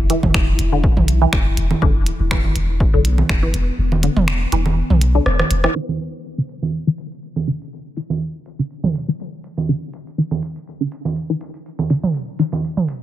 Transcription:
0.00 0.16 E1 loud
0.00 5.76 E3 medium
0.00 1.85 E4 medium
0.10 0.18 E3 medium
0.10 closed hi-hat medium
0.23 0.53 E1 medium
0.23 kick medium
0.23 mid tom medium
0.23 high conga medium
0.34 finger snap medium
0.34 kick loud
0.59 0.89 E1 loud
0.59 closed hi-hat medium
0.72 0.79 D3 medium
0.84 kick loud
0.97 1.26 B1 medium
0.97 mid tom medium
0.97 high conga medium
1.08 closed hi-hat medium
1.22 1.28 E3 medium
1.33 1.49 E1 medium
1.33 finger snap medium
1.33 kick loud
1.57 1.74 E1 loud
1.57 closed hi-hat medium
1.71 high conga medium
1.82 2.12 E1 medium
1.82 1.90 D3 medium
1.82 5.78 B3 medium
1.82 kick loud
2.06 closed hi-hat medium
2.20 2.49 E1 medium
2.31 2.39 E3 medium
2.31 finger snap medium
2.31 kick loud
2.44 high conga medium
2.56 2.86 E1 loud
2.56 closed hi-hat medium
2.80 kick loud
2.94 3.23 B1 medium
2.94 3.00 D3 medium
3.05 closed hi-hat medium
3.18 high conga medium
3.29 3.46 E1 medium
3.29 finger snap medium
3.29 kick loud
3.43 3.49 E3 medium
3.54 3.71 E1 loud
3.54 closed hi-hat medium
3.79 4.09 E1 loud
3.92 high conga medium
4.03 4.11 D3 medium
4.03 closed hi-hat medium
4.17 4.46 E1 medium
4.17 mid tom medium
4.28 finger snap medium
4.52 4.83 E1 loud
4.52 4.60 E3 medium
4.52 closed hi-hat medium
4.66 high conga medium
4.90 5.20 B1 medium
4.90 mid tom medium
5.01 closed hi-hat medium
5.15 5.22 D3 medium
5.26 5.43 E1 medium
5.26 cross-stick medium
5.39 cross-stick medium
5.39 high conga medium
5.51 5.67 E1 loud
5.51 closed hi-hat medium
5.64 5.71 E3 medium
5.64 cross-stick medium
5.75 5.83 E3 medium
5.75 crash medium
5.89 high conga medium
5.99 closed hi-hat medium
5.99 maracas medium
6.13 maracas soft
6.25 maracas soft
6.38 6.44 D3 medium
6.49 closed hi-hat medium
6.49 maracas medium
6.62 high conga medium
6.62 maracas soft
6.74 maracas soft
6.87 6.94 E3 medium
6.98 closed hi-hat medium
6.98 maracas loud
7.12 maracas soft
7.23 maracas soft
7.36 high conga medium
7.47 7.55 D3 medium
7.47 closed hi-hat medium
7.47 maracas medium
7.61 maracas medium
7.73 maracas soft
7.97 8.04 E3 medium
7.97 closed hi-hat medium
7.97 maracas loud
8.10 high conga medium
8.10 maracas soft
8.21 maracas soft
8.46 closed hi-hat medium
8.46 maracas loud
8.59 8.66 D3 medium
8.59 maracas soft
8.70 maracas soft
8.84 mid tom medium
8.84 high conga medium
8.95 closed hi-hat loud
8.95 maracas loud
9.08 9.15 E3 medium
9.08 maracas medium
9.20 maracas soft
9.44 closed hi-hat medium
9.44 maracas medium
9.57 high conga medium
9.57 maracas soft
9.68 9.77 D3 medium
9.68 maracas soft
9.93 closed hi-hat medium
9.93 maracas loud
10.07 maracas medium
10.18 10.26 E3 medium
10.18 maracas soft
10.31 high conga medium
10.42 closed hi-hat medium
10.42 maracas medium
10.56 maracas soft
10.67 maracas soft
10.81 10.87 D3 medium
10.92 closed hi-hat loud
10.92 maracas medium
11.05 high conga medium
11.05 maracas soft
11.16 maracas soft
11.30 11.36 E3 medium
11.41 closed hi-hat medium
11.41 maracas medium
11.54 maracas soft
11.66 maracas soft
11.79 high conga medium
11.90 11.98 D3 medium
11.90 closed hi-hat medium
11.90 maracas medium
12.04 mid tom medium
12.04 maracas medium
12.14 maracas soft
12.39 12.47 E3 medium
12.39 closed hi-hat loud
12.39 maracas loud
12.52 high conga medium
12.52 maracas medium
12.64 maracas soft
12.77 mid tom medium
12.88 closed hi-hat medium
12.88 maracas medium

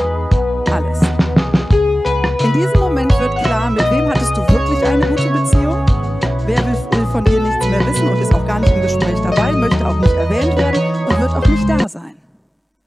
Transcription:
0.00 0.24 E2 medium
0.00 0.31 B3 medium
0.00 0.65 D#4 medium
0.00 1.36 G#4 medium
0.00 1.32 B4 medium
0.31 0.59 B1 medium
0.31 1.00 B3 medium
0.31 kick medium
0.31 closed hi-hat medium
0.66 1.36 D#2 medium
0.66 1.77 D#4 medium
0.66 cross-stick medium
0.66 closed hi-hat medium
1.00 2.05 B3 medium
1.00 snare medium
1.19 snare medium
1.36 1.64 C2 medium
1.36 2.75 G#4 medium
1.36 snare medium
1.54 snare medium
1.71 1.98 C#2 medium
1.71 2.07 G#4 medium
1.71 kick loud
1.71 closed hi-hat medium
2.05 2.33 C#2 medium
2.05 3.09 B3 medium
2.05 2.39 B4 medium
2.05 closed hi-hat medium
2.24 cross-stick medium
2.39 2.68 C#3 medium
2.39 3.44 E4 medium
2.39 3.12 B4 medium
2.39 closed hi-hat medium
2.75 3.03 C#2 medium
2.75 4.13 G#4 medium
2.75 kick medium
2.75 closed hi-hat medium
3.09 3.38 G#1 medium
3.09 3.80 B3 medium
3.09 3.38 C#5 medium
3.09 kick medium
3.09 closed hi-hat medium
3.36 3.44 F#5 medium
3.44 3.72 B1 medium
3.44 5.18 E4 medium
3.44 3.80 E5 medium
3.44 cross-stick medium
3.44 closed hi-hat soft
3.78 4.07 B1 medium
3.78 4.84 B3 medium
3.78 4.51 D#5 loud
3.78 cross-stick medium
3.78 closed hi-hat medium
4.14 4.42 C2 medium
4.14 5.53 G#4 medium
4.14 cross-stick medium
4.14 closed hi-hat medium
4.48 4.77 C#2 medium
4.48 7.26 C#3 medium
4.48 4.84 C#5 loud
4.48 kick loud
4.48 closed hi-hat medium
4.48 shaker medium
4.67 shaker medium
4.82 5.12 C#2 medium
4.82 5.89 B3 medium
4.82 5.19 B4 medium
4.82 closed hi-hat medium
4.82 shaker medium
5.01 cross-stick medium
5.01 shaker soft
5.17 5.46 C#3 loud
5.17 6.23 E4 medium
5.17 6.88 C#5 medium
5.17 closed hi-hat medium
5.17 shaker medium
5.36 shaker medium
5.53 5.89 C#2 medium
5.53 6.91 G#4 medium
5.53 kick medium
5.53 closed hi-hat soft
5.53 shaker soft
5.70 shaker soft
5.87 6.16 G#1 medium
5.87 6.58 B3 medium
5.87 kick medium
5.87 closed hi-hat medium
5.87 shaker medium
6.03 shaker medium
6.21 6.79 B1 medium
6.21 7.35 E4 medium
6.21 cross-stick medium
6.21 closed hi-hat medium
6.21 shaker medium
6.39 shaker soft
6.56 7.96 B3 medium
6.56 cross-stick medium
6.56 closed hi-hat medium
6.56 shaker medium
6.73 shaker soft
6.92 7.20 A#1 medium
6.92 7.34 G#4 medium
6.92 cross-stick medium
6.92 closed hi-hat medium
6.92 shaker medium
7.10 shaker soft
7.26 7.55 B1 medium
7.26 10.06 B2 medium
7.26 7.63 A4 medium
7.26 kick loud
7.26 closed hi-hat medium
7.26 shaker medium
7.45 shaker medium
7.61 7.90 B1 medium
7.61 8.65 F#3 medium
7.61 7.93 B4 medium
7.61 closed hi-hat medium
7.61 shaker medium
7.79 cross-stick medium
7.79 shaker soft
7.94 8.24 B2 medium
7.94 9.00 A3 medium
7.94 8.67 B4 medium
7.94 closed hi-hat medium
7.94 shaker medium
8.15 shaker soft
8.30 8.68 B1 medium
8.30 9.72 D#4 medium
8.30 kick medium
8.30 closed hi-hat medium
8.30 shaker soft
8.50 shaker medium
8.63 9.02 F#1 medium
8.63 9.36 F#3 medium
8.63 9.37 C#5 medium
8.63 kick medium
8.63 closed hi-hat medium
8.63 shaker medium
8.83 shaker medium
9.00 9.30 A1 medium
9.00 10.13 A3 medium
9.00 cross-stick medium
9.00 closed hi-hat medium
9.00 shaker medium
9.18 shaker soft
9.32 10.06 D#5 medium
9.36 9.64 A1 medium
9.36 10.06 F#3 medium
9.36 cross-stick medium
9.36 closed hi-hat medium
9.36 shaker medium
9.52 shaker soft
9.71 9.99 D#2 medium
9.71 10.76 D#4 medium
9.71 cross-stick medium
9.71 closed hi-hat medium
9.71 shaker medium
9.89 shaker soft
10.03 10.34 E2 medium
10.03 11.53 E3 medium
10.03 10.22 B4 medium
10.03 kick loud
10.03 closed hi-hat medium
10.03 shaker medium
10.20 10.40 D#5 medium
10.20 shaker medium
10.38 10.69 E2 medium
10.38 11.53 B3 medium
10.38 10.46 C#5 medium
10.38 closed hi-hat medium
10.38 shaker soft
10.56 10.75 B4 medium
10.56 cross-stick medium
10.56 shaker soft
10.73 11.04 E3 medium
10.73 11.84 D#4 medium
10.73 11.46 C#5 medium
10.73 closed hi-hat medium
10.73 shaker medium
10.94 shaker soft
11.10 11.38 E2 medium
11.10 11.84 G#4 medium
11.10 cross-stick medium
11.10 closed hi-hat soft
11.10 shaker medium
11.28 shaker medium
11.42 11.59 G#1 loud
11.42 11.84 G#2 medium
11.42 11.84 C5 medium
11.42 kick medium
11.42 closed hi-hat medium
11.42 shaker medium
11.61 11.76 C2 medium
11.61 shaker medium
11.79 11.84 C4 medium
11.79 cross-stick medium
11.79 closed hi-hat medium
11.79 shaker soft

